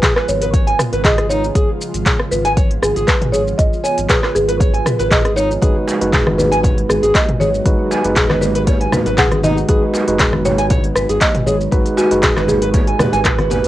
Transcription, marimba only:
0.00 0.29 B4 loud
0.29 1.07 C#5 loud
1.04 1.28 D#5 medium
1.29 2.34 C#5 loud
2.31 2.84 B4 loud
2.82 3.06 G#4 medium
3.07 3.34 B4 loud
3.32 3.44 C#5 loud
3.58 3.84 D#5 loud
3.84 4.10 C#5 medium
4.09 4.33 B4 loud
4.35 4.87 G#4 loud
4.86 4.97 B4 loud
5.11 5.35 D#5 loud
5.36 6.41 C#5 loud
6.38 6.86 B4 loud
6.89 7.15 G#4 medium
7.15 7.26 D#5 loud
7.40 8.45 C#5 loud
8.42 8.92 B4 loud
8.93 9.16 B4 loud
9.18 9.30 F#5 loud
9.44 10.48 D#5 loud
10.45 10.98 C#5 loud
10.96 11.22 B4 loud
11.21 11.47 D#5 loud
11.46 11.73 C#5 loud
11.71 11.98 B4 loud
11.98 12.50 F#4 loud
12.48 13.46 G#4 medium

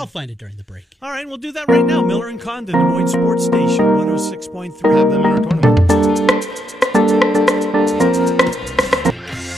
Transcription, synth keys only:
1.68 2.17 F3 medium
1.68 2.17 A#3 medium
1.68 2.17 C4 medium
1.68 2.17 A#4 loud
2.73 3.10 F3 medium
2.73 3.10 A#3 medium
2.73 3.11 C4 medium
2.73 3.11 A#4 medium
3.13 3.50 F3 medium
3.13 3.50 A#3 medium
3.13 3.50 C4 medium
3.13 3.50 A#4 medium
3.52 3.77 F3 medium
3.52 3.77 A#3 medium
3.52 3.77 C4 medium
3.52 3.77 A#4 medium
3.79 4.28 G3 medium
3.79 4.28 A#3 medium
3.79 4.28 D#4 medium
3.79 4.28 A#4 loud
4.84 5.21 G3 medium
4.84 5.21 A#3 medium
4.84 5.21 D#4 medium
4.84 5.21 A#4 loud
5.24 5.38 G3 medium
5.24 5.38 A#3 medium
5.24 5.39 D#4 medium
5.24 5.39 A#4 medium
5.63 5.78 G3 medium
5.63 5.78 A#3 medium
5.63 5.78 D4 medium
5.63 5.78 A4 medium
5.89 6.38 G3 medium
5.89 6.38 A#3 medium
5.89 6.38 D4 medium
5.89 6.38 A4 loud
6.94 7.31 G3 medium
6.94 7.31 A#3 medium
6.94 7.32 D4 medium
6.94 7.32 A4 loud
7.34 7.71 G3 medium
7.34 7.71 A#3 medium
7.34 7.71 D4 medium
7.34 7.71 A4 medium
7.74 7.98 G3 medium
7.74 7.98 A#3 medium
7.74 7.98 D4 medium
7.74 7.98 A4 medium
8.00 8.49 F3 medium
8.00 8.49 A#3 medium
8.00 8.49 C4 medium
8.00 8.49 A#4 loud
9.05 9.10 F3 medium
9.05 9.10 A#3 medium
9.05 9.10 C4 medium
9.05 9.10 A#4 loud

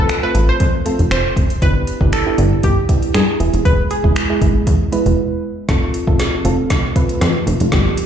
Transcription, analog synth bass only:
0.35 0.51 A1 medium
0.60 0.76 F2 loud
0.99 1.07 F1 medium
1.11 1.27 F1 loud
1.37 1.52 F1 medium
1.62 1.78 G1 loud
2.01 2.17 G1 loud
2.38 2.54 G1 medium
2.64 2.80 G1 loud
3.14 3.23 G2 loud
3.40 3.48 E1 loud
3.54 3.61 F1 loud
3.65 3.81 E1 loud
4.04 4.12 E1 loud
4.41 4.57 G#1 medium
4.67 4.83 E2 loud
5.06 5.13 E1 medium
5.69 5.85 F1 loud
6.07 6.23 F1 loud
6.45 6.61 F1 medium
6.70 6.86 F1 loud
7.21 7.30 F2 loud
7.47 7.55 F1 loud
7.60 7.68 F1 medium
7.72 7.88 G1 loud

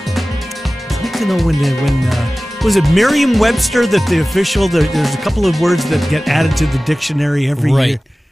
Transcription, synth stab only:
0.00 0.88 C#4 loud
0.00 0.88 F4 medium
0.00 0.88 G#4 medium
0.00 0.88 C5 loud
0.90 1.06 C#4 medium
0.90 1.06 F4 medium
0.90 1.06 G#4 medium
0.90 1.06 C5 medium
1.77 2.83 C#4 loud
1.77 2.83 F4 medium
1.77 2.83 G#4 medium
1.77 2.83 C5 loud
2.85 3.01 C#4 medium
2.85 3.01 F4 medium
2.85 3.01 G#4 medium
2.85 3.01 C5 medium
3.73 4.78 C#4 loud
3.73 4.78 F4 medium
3.73 4.78 G#4 medium
3.73 4.78 C5 loud
4.81 4.96 C#4 medium
4.81 4.96 F4 medium
4.81 4.96 G#4 medium
4.81 4.96 C5 loud
5.68 5.76 C#4 medium
5.68 5.76 F4 medium
5.68 5.76 G#4 medium
5.68 5.76 C5 loud
5.78 5.90 C#4 medium
5.78 5.90 F4 medium
5.78 5.90 G#4 medium
5.78 5.90 C5 medium
5.92 6.05 C#4 medium
5.92 6.05 F4 medium
5.92 6.05 G#4 medium
5.92 6.05 C5 medium
6.41 6.50 C#4 medium
6.41 6.50 F4 medium
6.41 6.50 G#4 medium
6.41 6.50 C5 loud
6.51 6.70 C#4 medium
6.51 6.70 F4 medium
6.51 6.70 G#4 medium
6.51 6.70 C5 loud

